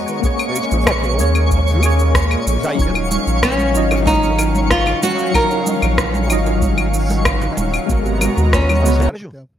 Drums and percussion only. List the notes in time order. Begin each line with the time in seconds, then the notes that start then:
0.08 cabasa
0.23 kick, cabasa
0.39 cabasa, claves
0.55 cabasa
0.71 cabasa
0.87 kick, cross-stick, cabasa, claves
1.03 cabasa
1.19 cabasa
1.35 cabasa, claves
1.51 kick, cabasa
1.67 cabasa
1.83 cabasa, claves
1.99 cabasa
2.15 kick, cross-stick, cabasa
2.31 cabasa, claves
2.47 cabasa
2.63 cabasa
2.79 kick, cabasa
2.95 cabasa, claves
3.11 high conga, cabasa
3.27 cabasa
3.43 kick, cross-stick, cabasa, claves
3.58 high conga, cabasa
3.75 cabasa
3.91 high bongo, cabasa, claves
4.06 kick, high conga, cabasa
4.23 cabasa
4.39 high bongo, cabasa, claves
4.55 high conga, cabasa
4.70 kick, cross-stick, cabasa
4.86 low conga, cabasa, claves
5.03 high conga, cabasa
5.19 cabasa
5.34 kick, cabasa, claves
5.51 cabasa
5.66 high conga, cabasa
5.82 cabasa, claves
5.98 kick, cross-stick, cabasa
6.14 high conga, cabasa
6.30 cabasa, claves
6.46 high bongo, cabasa
6.62 kick, high conga, cabasa
6.78 cabasa, claves
6.94 cabasa
7.10 high bongo, high conga, cabasa
7.25 kick, cross-stick, cabasa, claves
7.42 low conga, cabasa
7.57 high conga, cabasa
7.74 cabasa, claves
7.89 kick, cabasa
8.06 cabasa
8.21 high conga, cabasa, claves
8.37 cabasa
8.53 kick, cross-stick, cabasa
8.69 high conga, cabasa, claves
8.86 cabasa
9.00 high bongo, cabasa